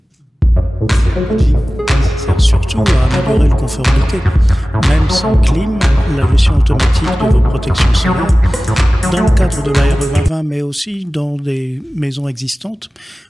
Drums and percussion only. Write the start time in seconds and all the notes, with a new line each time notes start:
0.42 kick
0.91 kick, clap
1.41 kick
1.89 kick, clap
2.39 kick
2.88 kick, clap
3.12 clap
3.37 kick
3.86 kick, clap
4.36 kick
4.84 kick, clap
5.34 kick
5.83 kick, clap
6.32 kick
6.57 kick
6.81 kick, clap
7.06 clap
7.31 kick
7.80 kick, clap
8.29 kick, closed hi-hat
8.54 cross-stick, open hi-hat
8.68 closed hi-hat
8.78 kick, clap, closed hi-hat
9.03 open hi-hat
9.17 closed hi-hat
9.27 kick, closed hi-hat
9.52 open hi-hat
9.76 kick, clap, closed hi-hat
9.91 closed hi-hat
10.01 open hi-hat
10.15 closed hi-hat